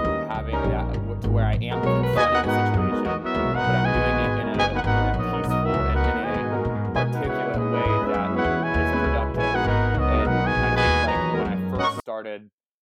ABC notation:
X:1
M:4/4
L:1/16
Q:"Swing" 1/4=200
K:G#m
V:1 name="Alto saxophone"
d2 z12 z2 | z8 c2 B2 d3 z | z16 | z16 |
z16 | z16 | z16 | z16 |
z16 | z16 |]
V:2 name="Trumpet section"
z16 | z12 [FBdg]2 [DABf]2 | [DABf]4 [B,FAd]4 [B,FAd]2 [B,FAe]4 [DABf]2- | [DABf]2 [FBdg]8 z2 [FBdg]2 [DABf]2 |
[DABf]4 [B,FAd]4 [B,FAd]2 [B,FAe]4 [DABf]2- | [DABf]2 [FBdg]4 z6 [FBdg]2 [DABf]2 | [EBcf]4 [CGBd]4 [B,EGd]2 [CGBe]4 [EBcf]2- | [EBcf]2 [EBcg]8 z2 [EBcg]2 [DGBf]2 |
[DABf]4 [B,FAd]4 [DABf]2 [FBdg]4 [FBdg]2- | [FBdg]2 [FBda]4 z6 [Adfc']2 z2 |]
V:3 name="Grand piano"
[=G,A,CDA]2 z6 [G,A,CDA]2 z6 | [G,B,DFA]2 z6 [G,B,DFA]2 z6 | z6 [G,B,DFA]2 z4 [G,B,DFc]2 z2 | z8 z2 [G,B,DFA]2 z4 |
z16 | z6 [G,B,DFA]6 [G,B,DFA]2 z2 | z8 z2 [G,B,CEB]6 | [G,B,CEB]2 z4 [G,B,CEB]2 z6 [G,B,DFA]2 |
z6 [G,B,DFA]2 z8 | z6 [G,B,DFA]2 z8 |]
V:4 name="Trombone section"
z6 [=G,CDA]6 z4 | z6 [G,B,FA]6 z4 | [G,B,FG]6 z6 [G,B,FA]2 z2 | z6 [G,B,FB]6 z4 |
z6 [G,B,FA]6 z4 | z6 [G,B,FA]6 z4 | z6 [G,CEB]6 z4 | z6 [G,CEB]6 z4 |
z6 [G,B,FA]6 z4 | z6 [G,B,FA]2 z8 |]
V:5 name="Trombone section"
z16 | z12 [B,,D,G,]2 [B,DF]2 | [B,DF]4 [F,B,D]4 [F,B,D]2 [F,B,E]4 [B,DF]2- | [B,DF]2 [D,G,B,]8 z2 [B,,D,G,]2 [B,DF]2 |
[B,DF]4 [F,B,D]4 [F,B,D]2 [F,B,E]4 [B,DF]2- | [B,DF]2 [B,,D,G,]4 z6 [B,,D,G,]2 [B,DF]2 | [G,B,F]4 [G,CD]4 D2 [G,B,E]4 [G,B,F]2- | [G,B,F]2 [B,,G,E]8 z2 [B,,E,G,]2 F2 |
[B,DF]4 [F,B,D]4 [B,DF]2 [B,,D,G,]4 [B,,D,G,]2- | [B,,D,G,]2 [A,,D,F,]4 z6 C2 [D,F,B,]2 |]
V:6 name="Upright bass" clef=bass
D,,4 C,,4 A,,,4 =G,,,4 | G,,,4 A,,,4 B,,,4 D,,4 | G,,4 F,,2 z2 E,,2 z2 (3D,,2 B,,,2 G,,,2 | B,,,4 A,,,4 G,,,2 z2 F,,,4 |
G,,,4 A,,,4 B,,,4 C,,4 | D,,4 G,,4 (3A,,2 G,,2 F,,2 B,,4 | C,4 A,,4 G,,2 z2 F,,4 | E,,4 D,,4 C,,4 A,,,4 |
G,,,4 C,,4 B,,,4 A,,,4 | D,,4 E,,4 F,,4 G,,4 |]